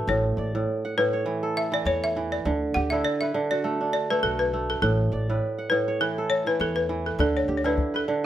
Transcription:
0.00 0.13 D3 medium
0.00 1.78 A3 medium
0.00 0.95 F#4 medium
0.07 0.34 A1 loud
0.07 0.54 A2 medium
0.07 0.64 C#5 medium
0.37 0.64 A1 medium
0.37 1.19 D5 medium
0.55 0.96 A2 medium
0.85 1.81 F#5 medium
0.98 2.50 A2 medium
0.98 1.58 B4 medium
1.13 1.85 C#5 medium
1.26 1.71 E3 medium
1.43 2.75 A4 medium
1.57 1.73 E5 loud
1.72 2.15 E3 medium
1.72 1.79 D5 medium
1.85 2.38 E2 loud
1.85 2.51 C#5 medium
1.85 2.03 C#5 loud
2.04 2.33 E5 medium
2.16 2.50 E3 medium
2.32 2.59 D5 medium
2.45 2.72 D2 medium
2.45 2.91 D3 medium
2.74 3.01 D2 medium
2.74 3.57 G4 medium
2.74 2.91 F#5 loud
2.90 3.33 D3 medium
2.90 4.49 E4 medium
2.90 3.04 E5 medium
3.05 3.20 D5 loud
3.21 4.45 B4 medium
3.21 3.51 E5 medium
3.34 4.87 D3 medium
3.51 4.23 F#4 medium
3.51 3.78 D5 medium
3.64 4.10 A3 medium
3.81 5.49 D4 medium
3.93 4.10 D5 loud
4.10 4.53 A3 medium
4.10 4.24 B4 medium
4.23 4.76 B1 medium
4.23 5.70 F#4 medium
4.23 4.40 A4 medium
4.39 4.70 B4 medium
4.53 6.53 A3 medium
4.70 4.81 A4 medium
4.82 5.08 A1 loud
4.82 5.28 A2 medium
4.82 5.74 A4 medium
5.12 5.38 A1 medium
5.12 5.94 D5 medium
5.30 5.70 A2 medium
5.30 6.53 B4 medium
5.58 6.55 F#5 medium
5.70 7.24 A2 medium
5.70 5.83 B4 medium
5.88 6.59 C#5 medium
6.01 6.45 E3 medium
6.01 6.31 A4 medium
6.18 7.50 A4 medium
6.30 6.46 C#5 loud
6.46 6.88 E3 medium
6.46 6.60 B4 medium
6.60 7.12 E2 medium
6.60 6.77 A4 medium
6.60 7.25 C#5 medium
6.76 7.06 B4 medium
6.89 7.24 E3 medium
7.06 7.19 A4 medium
7.19 7.45 D2 loud
7.19 7.64 D3 medium
7.19 7.27 A4 medium
7.19 calabash thump medium
7.37 7.56 C#5 medium
7.48 7.74 D2 medium
7.48 8.25 G4 medium
7.57 7.65 C#5 medium
7.64 8.07 D3 medium
7.64 8.25 E4 medium
7.64 7.96 B4 medium
7.64 calabash click soft
7.78 calabash thump medium
7.94 8.25 A4 medium
7.94 8.25 B4 medium
8.08 8.25 D3 medium

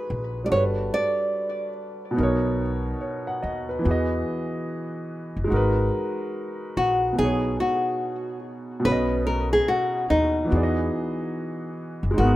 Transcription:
0.00 0.44 G#3 medium
0.00 0.46 D#4 medium
0.00 0.47 F#4 medium
0.00 0.49 G#4 medium
0.00 0.45 B4 medium
0.00 0.50 B4 medium
0.10 0.47 A#1 medium
0.44 2.11 G3 medium
0.44 2.12 D4 medium
0.44 0.51 D5 medium
0.50 0.88 G1 medium
0.50 2.14 F#4 medium
0.50 2.15 A4 medium
0.50 0.63 C#5 medium
0.56 2.17 B4 medium
0.94 1.72 D5 medium
2.11 3.77 B2 medium
2.11 3.79 B3 medium
2.17 2.92 B1 medium
2.17 3.80 D#4 medium
2.17 2.60 A#4 medium
2.23 2.61 C#5 medium
3.01 3.25 C#5 medium
3.27 3.42 F#5 medium
3.42 3.80 D#2 medium
3.42 3.67 D#5 medium
3.69 4.08 B4 medium
3.79 5.45 E3 medium
3.79 5.46 B3 medium
3.85 4.22 E2 loud
3.85 5.48 F#4 medium
3.85 5.49 G#4 medium
3.91 5.51 D#5 medium
5.37 5.50 F#1 medium
5.44 7.11 G#3 medium
5.44 7.12 D#4 medium
5.50 5.88 G#1 medium
5.50 7.14 F#4 medium
5.50 7.15 A#4 medium
5.56 7.17 B4 medium
6.77 7.13 A#1 medium
6.77 7.18 F#4 medium
7.13 8.78 B2 medium
7.13 8.80 B3 medium
7.18 7.55 B1 medium
7.18 8.81 D#4 medium
7.18 7.60 G#4 loud
7.18 8.83 G#4 medium
7.24 8.84 C#5 medium
7.60 8.39 F#4 medium
8.80 10.45 B2 medium
8.80 10.46 B3 medium
8.85 9.58 B1 loud
8.85 10.48 C#4 medium
8.85 9.26 B4 loud
8.85 10.50 B4 medium
8.92 10.51 D#5 medium
9.27 9.52 A#4 medium
9.53 9.68 G#4 medium
9.68 10.10 F#4 medium
10.10 10.47 D#2 medium
10.10 11.72 D#4 medium
10.45 12.11 E3 medium
10.45 12.13 B3 medium
10.51 10.88 E2 loud
10.51 12.14 F#4 medium
10.51 12.16 G#4 medium
10.57 10.62 D5 medium
10.63 12.20 D#5 medium
12.03 12.16 F#1 medium
12.11 12.35 G#3 medium
12.11 12.35 D#4 medium
12.17 12.35 G#1 loud
12.17 12.35 F#4 medium
12.17 12.35 A#4 medium
12.23 12.35 B3 medium

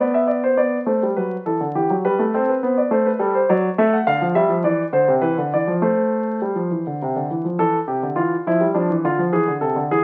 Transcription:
0.00 0.56 B3 medium
0.00 0.14 D5 medium
0.14 0.29 E5 medium
0.27 0.43 D5 medium
0.44 0.58 C5 medium
0.57 0.76 B3 medium
0.57 0.76 D5 medium
0.86 1.01 A3 medium
0.86 1.05 C5 medium
1.03 1.17 G3 medium
1.17 1.35 F#3 medium
1.17 1.35 B4 medium
1.46 1.60 E3 medium
1.46 1.64 A4 medium
1.61 1.75 D3 medium
1.75 1.89 E3 medium
1.75 1.93 G4 medium
1.90 2.04 F#3 medium
2.05 2.19 G3 medium
2.05 2.23 B4 medium
2.19 2.33 A3 medium
2.34 2.52 C4 medium
2.34 2.48 A4 medium
2.49 2.62 B4 medium
2.63 2.81 B3 medium
2.63 2.77 C5 medium
2.78 2.91 D5 medium
2.91 3.09 A3 medium
2.91 3.05 C5 medium
3.06 3.20 B4 medium
3.19 3.38 G3 medium
3.19 3.34 A4 medium
3.35 3.49 C5 medium
3.49 3.67 F#3 medium
3.49 3.67 D5 medium
3.78 3.96 A3 medium
3.78 3.92 E5 medium
3.93 4.07 F#5 medium
4.07 4.21 D3 medium
4.07 4.24 F5 medium
4.22 4.35 F3 medium
4.35 4.49 G3 medium
4.35 4.53 E5 medium
4.49 4.63 F3 medium
4.64 4.82 E3 medium
4.64 4.82 D5 medium
4.93 5.07 D3 medium
4.93 5.11 C5 medium
5.08 5.22 C3 medium
5.22 5.36 E3 medium
5.22 5.40 B4 medium
5.38 5.51 D3 medium
5.54 5.67 E3 medium
5.54 5.71 D5 medium
5.67 5.81 F3 medium
5.82 6.39 A3 medium
5.82 7.26 C5 medium
6.42 6.55 G3 medium
6.55 6.69 F3 medium
6.71 6.85 E3 medium
6.87 7.00 D3 medium
7.02 7.15 C3 medium
7.16 7.29 D3 medium
7.31 7.44 E3 medium
7.45 7.58 F3 medium
7.59 7.77 E3 medium
7.59 7.77 A4 medium
7.88 8.02 C3 medium
7.88 8.06 G4 medium
8.03 8.17 D3 medium
8.16 8.34 E3 medium
8.16 8.34 F4 medium
8.47 8.60 F3 medium
8.47 8.65 E4 medium
8.61 8.74 G3 medium
8.74 8.89 F3 medium
8.74 8.93 D4 medium
8.90 9.04 E3 medium
9.05 9.18 D3 medium
9.05 9.22 F4 medium
9.18 9.32 F3 medium
9.32 9.47 E3 medium
9.32 9.51 G#4 medium
9.48 9.62 D3 medium
9.61 9.75 C3 medium
9.61 9.79 A4 medium
9.76 9.90 D3 medium
9.91 10.03 E3 medium
9.91 10.03 G#4 medium

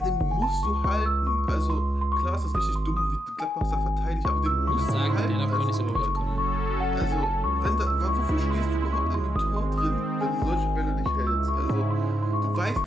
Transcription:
0.00 0.17 F#1 loud
0.00 0.29 F#5 medium
0.20 0.65 F#1 loud
0.31 0.39 G#5 medium
0.42 0.58 A5 loud
0.63 0.83 C#2 loud
0.63 0.80 C#6 medium
0.84 1.46 C#2 loud
0.84 1.01 C#6 loud
1.06 1.22 E6 medium
1.27 1.67 C#6 medium
1.48 2.24 C#2 loud
1.70 2.00 C6 medium
2.01 2.10 C6 medium
2.12 2.28 C#6 medium
2.23 2.40 E2 loud
2.33 2.50 C6 medium
2.39 2.54 C#2 loud
2.55 3.16 G#1 loud
2.55 2.71 D#6 loud
2.75 2.92 C6 medium
2.97 3.37 D#6 medium
3.40 3.70 G#5 medium
3.61 4.22 G#1 loud
3.71 4.21 G#5 medium
4.25 4.86 C#2 loud
4.25 5.93 C#3 medium
4.25 5.93 G#3 medium
4.25 5.93 E4 medium
4.25 4.41 C#6 loud
4.46 4.63 E6 medium
4.67 5.07 C#6 medium
4.89 5.91 G#2 loud
5.10 5.40 C6 medium
5.42 5.50 C6 medium
5.52 5.69 C#6 medium
5.74 5.90 C6 medium
5.95 6.97 F#1 loud
5.95 7.64 F#3 medium
5.95 7.64 C#4 medium
5.95 7.63 A4 medium
5.95 6.12 C#6 loud
6.16 6.33 A5 medium
6.38 6.78 C#6 medium
6.80 7.10 F#5 medium
7.01 7.45 F#1 loud
7.12 7.20 G#5 medium
7.23 7.39 A5 loud
7.44 7.64 C#2 loud
7.44 7.60 C#6 medium
7.65 8.26 C#2 loud
7.65 9.34 C#3 medium
7.65 11.02 G#3 medium
7.65 9.34 E4 medium
7.65 7.82 C#6 loud
7.87 8.03 E6 medium
8.07 8.48 C#6 medium
8.29 9.05 C#2 loud
8.50 8.80 C6 medium
8.82 8.91 C6 medium
8.93 9.09 C#6 medium
9.03 9.21 E2 loud
9.14 9.31 C6 medium
9.19 9.35 C#2 loud
9.35 9.97 G#1 loud
9.35 11.04 D#3 medium
9.35 11.04 C4 medium
9.35 9.52 D#6 medium
9.56 9.73 C6 medium
9.78 10.18 D#6 medium
10.21 10.51 G#5 loud
10.42 11.03 G#1 loud
10.52 11.02 G#5 medium
11.06 11.67 C#2 loud
11.06 12.74 C#3 medium
11.06 12.74 G#3 medium
11.06 12.74 E4 medium
11.06 11.22 C#6 loud
11.27 11.43 E6 medium
11.48 11.88 C#6 medium
11.69 12.72 G#2 loud
11.90 12.21 C6 medium
12.23 12.31 C6 medium
12.33 12.50 C#6 medium
12.55 12.71 C6 medium
12.76 12.84 F#1 loud
12.76 12.84 F#3 medium
12.76 12.84 C#4 medium
12.76 12.84 A4 medium
12.76 12.84 C#6 loud

